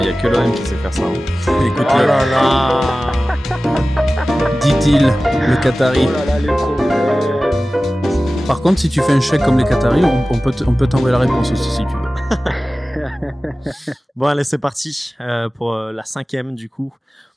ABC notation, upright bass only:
X:1
M:4/4
L:1/8
Q:"Swing" 1/4=192
K:Cm
V:1 name="Upright bass" clef=bass
^F,,,2 ^A,,, z ^C,,2 E,,2 | F,,2 G,, z A,,2 F,,2 | D,,2 =E,,2 _D,,2 B,,,2 | C,,2 D,,2 B,,,2 A,,,2 |
G,,,2 F,,,2 =A,,,2 =E,,2 | D,,3 =A,, _A,,3 z | G,,2 ^F,,2 D,,4 | D,,4 A,,,2 A,,,2 |
G,,,3 A,,, =B,,,4 | C,,8- | C,,8 |]